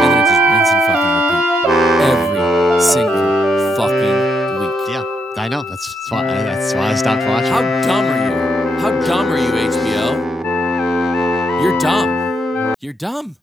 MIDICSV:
0, 0, Header, 1, 5, 480
1, 0, Start_track
1, 0, Key_signature, 0, "major"
1, 0, Tempo, 705053
1, 1127, Time_signature, 3, 2, 24, 8
1, 2095, Tempo, 754717
1, 4015, Tempo, 726392
1, 5935, Tempo, 708383
1, 8471, End_track
2, 0, Start_track
2, 0, Title_t, "Clarinet"
2, 0, Program_c, 0, 71
2, 52, Note_on_c, 0, 83, 67
2, 178, Note_off_c, 0, 83, 0
2, 178, Note_on_c, 0, 83, 70
2, 294, Note_off_c, 0, 83, 0
2, 294, Note_on_c, 0, 83, 78
2, 419, Note_off_c, 0, 83, 0
2, 419, Note_on_c, 0, 83, 76
2, 535, Note_off_c, 0, 83, 0
2, 535, Note_on_c, 0, 83, 73
2, 644, Note_off_c, 0, 83, 0
2, 644, Note_on_c, 0, 83, 75
2, 771, Note_off_c, 0, 83, 0
2, 771, Note_on_c, 0, 83, 74
2, 892, Note_off_c, 0, 83, 0
2, 892, Note_on_c, 0, 83, 77
2, 1013, Note_off_c, 0, 83, 0
2, 1013, Note_on_c, 0, 83, 74
2, 1130, Note_off_c, 0, 83, 0
2, 1134, Note_on_c, 0, 84, 68
2, 1240, Note_off_c, 0, 84, 0
2, 1240, Note_on_c, 0, 84, 62
2, 1361, Note_off_c, 0, 84, 0
2, 1361, Note_on_c, 0, 84, 69
2, 1482, Note_off_c, 0, 84, 0
2, 1482, Note_on_c, 0, 84, 63
2, 1592, Note_off_c, 0, 84, 0
2, 1596, Note_on_c, 0, 89, 60
2, 1716, Note_off_c, 0, 89, 0
2, 1716, Note_on_c, 0, 89, 64
2, 1835, Note_off_c, 0, 89, 0
2, 1835, Note_on_c, 0, 89, 63
2, 1957, Note_off_c, 0, 89, 0
2, 1957, Note_on_c, 0, 89, 58
2, 2086, Note_off_c, 0, 89, 0
2, 2090, Note_on_c, 0, 89, 59
2, 2204, Note_off_c, 0, 89, 0
2, 2204, Note_on_c, 0, 89, 57
2, 2331, Note_off_c, 0, 89, 0
2, 2331, Note_on_c, 0, 89, 54
2, 2449, Note_off_c, 0, 89, 0
2, 2449, Note_on_c, 0, 89, 53
2, 2565, Note_off_c, 0, 89, 0
2, 2569, Note_on_c, 0, 88, 56
2, 2692, Note_off_c, 0, 88, 0
2, 2692, Note_on_c, 0, 88, 49
2, 2812, Note_off_c, 0, 88, 0
2, 2812, Note_on_c, 0, 88, 51
2, 2939, Note_off_c, 0, 88, 0
2, 2939, Note_on_c, 0, 88, 52
2, 3061, Note_off_c, 0, 88, 0
2, 3061, Note_on_c, 0, 88, 49
2, 3177, Note_off_c, 0, 88, 0
2, 3177, Note_on_c, 0, 88, 51
2, 3295, Note_off_c, 0, 88, 0
2, 3295, Note_on_c, 0, 88, 52
2, 3417, Note_off_c, 0, 88, 0
2, 3417, Note_on_c, 0, 88, 49
2, 3541, Note_off_c, 0, 88, 0
2, 3541, Note_on_c, 0, 88, 49
2, 3662, Note_off_c, 0, 88, 0
2, 3662, Note_on_c, 0, 88, 48
2, 3793, Note_off_c, 0, 88, 0
2, 3793, Note_on_c, 0, 88, 48
2, 3913, Note_off_c, 0, 88, 0
2, 3913, Note_on_c, 0, 88, 51
2, 4024, Note_off_c, 0, 88, 0
2, 4035, Note_on_c, 0, 76, 73
2, 4271, Note_on_c, 0, 74, 67
2, 4281, Note_off_c, 0, 76, 0
2, 4499, Note_on_c, 0, 76, 69
2, 4509, Note_off_c, 0, 74, 0
2, 4743, Note_on_c, 0, 77, 74
2, 4753, Note_off_c, 0, 76, 0
2, 4980, Note_on_c, 0, 76, 71
2, 4990, Note_off_c, 0, 77, 0
2, 5465, Note_on_c, 0, 74, 69
2, 5475, Note_off_c, 0, 76, 0
2, 5697, Note_off_c, 0, 74, 0
2, 5701, Note_on_c, 0, 72, 66
2, 5938, Note_on_c, 0, 71, 70
2, 5948, Note_off_c, 0, 72, 0
2, 6422, Note_on_c, 0, 72, 72
2, 6432, Note_off_c, 0, 71, 0
2, 6793, Note_off_c, 0, 72, 0
2, 6908, Note_on_c, 0, 81, 71
2, 7145, Note_on_c, 0, 79, 74
2, 7155, Note_off_c, 0, 81, 0
2, 7382, Note_on_c, 0, 81, 70
2, 7392, Note_off_c, 0, 79, 0
2, 7622, Note_on_c, 0, 83, 82
2, 7632, Note_off_c, 0, 81, 0
2, 7858, Note_on_c, 0, 81, 80
2, 7868, Note_off_c, 0, 83, 0
2, 8170, Note_off_c, 0, 81, 0
2, 8338, Note_on_c, 0, 79, 75
2, 8471, Note_off_c, 0, 79, 0
2, 8471, End_track
3, 0, Start_track
3, 0, Title_t, "Alto saxophone"
3, 0, Program_c, 1, 65
3, 0, Note_on_c, 1, 79, 127
3, 643, Note_on_c, 1, 77, 109
3, 653, Note_off_c, 1, 79, 0
3, 1127, Note_on_c, 1, 72, 98
3, 1137, Note_off_c, 1, 77, 0
3, 1358, Note_on_c, 1, 74, 89
3, 1369, Note_off_c, 1, 72, 0
3, 1835, Note_off_c, 1, 74, 0
3, 1839, Note_on_c, 1, 77, 92
3, 1971, Note_on_c, 1, 74, 83
3, 1981, Note_off_c, 1, 77, 0
3, 2095, Note_on_c, 1, 76, 83
3, 2104, Note_off_c, 1, 74, 0
3, 2322, Note_on_c, 1, 74, 83
3, 2332, Note_off_c, 1, 76, 0
3, 2555, Note_off_c, 1, 74, 0
3, 2559, Note_on_c, 1, 74, 88
3, 3043, Note_on_c, 1, 72, 60
3, 3053, Note_off_c, 1, 74, 0
3, 3527, Note_off_c, 1, 72, 0
3, 4014, Note_on_c, 1, 67, 53
3, 6906, Note_on_c, 1, 69, 56
3, 6916, Note_off_c, 1, 67, 0
3, 8471, Note_off_c, 1, 69, 0
3, 8471, End_track
4, 0, Start_track
4, 0, Title_t, "Tenor saxophone"
4, 0, Program_c, 2, 66
4, 0, Note_on_c, 2, 62, 87
4, 176, Note_on_c, 2, 65, 74
4, 187, Note_off_c, 2, 62, 0
4, 406, Note_on_c, 2, 64, 82
4, 417, Note_off_c, 2, 65, 0
4, 641, Note_on_c, 2, 62, 79
4, 652, Note_off_c, 2, 64, 0
4, 883, Note_on_c, 2, 65, 82
4, 893, Note_off_c, 2, 62, 0
4, 1121, Note_off_c, 2, 65, 0
4, 1125, Note_on_c, 2, 67, 82
4, 1430, Note_off_c, 2, 67, 0
4, 1605, Note_on_c, 2, 69, 76
4, 2093, Note_on_c, 2, 67, 74
4, 2103, Note_off_c, 2, 69, 0
4, 2568, Note_off_c, 2, 67, 0
4, 2571, Note_on_c, 2, 67, 64
4, 3752, Note_off_c, 2, 67, 0
4, 4012, Note_on_c, 2, 60, 53
4, 6871, Note_off_c, 2, 60, 0
4, 6908, Note_on_c, 2, 60, 53
4, 8471, Note_off_c, 2, 60, 0
4, 8471, End_track
5, 0, Start_track
5, 0, Title_t, "Baritone saxophone"
5, 0, Program_c, 3, 67
5, 0, Note_on_c, 3, 41, 95
5, 92, Note_off_c, 3, 41, 0
5, 1124, Note_on_c, 3, 40, 91
5, 1523, Note_off_c, 3, 40, 0
5, 1600, Note_on_c, 3, 41, 78
5, 2011, Note_off_c, 3, 41, 0
5, 2091, Note_on_c, 3, 43, 66
5, 2487, Note_off_c, 3, 43, 0
5, 2569, Note_on_c, 3, 48, 65
5, 2974, Note_off_c, 3, 48, 0
5, 4014, Note_on_c, 3, 48, 62
5, 5467, Note_on_c, 3, 40, 59
5, 5477, Note_off_c, 3, 48, 0
5, 6902, Note_off_c, 3, 40, 0
5, 6906, Note_on_c, 3, 41, 62
5, 8131, Note_off_c, 3, 41, 0
5, 8337, Note_on_c, 3, 45, 64
5, 8471, Note_off_c, 3, 45, 0
5, 8471, End_track
0, 0, End_of_file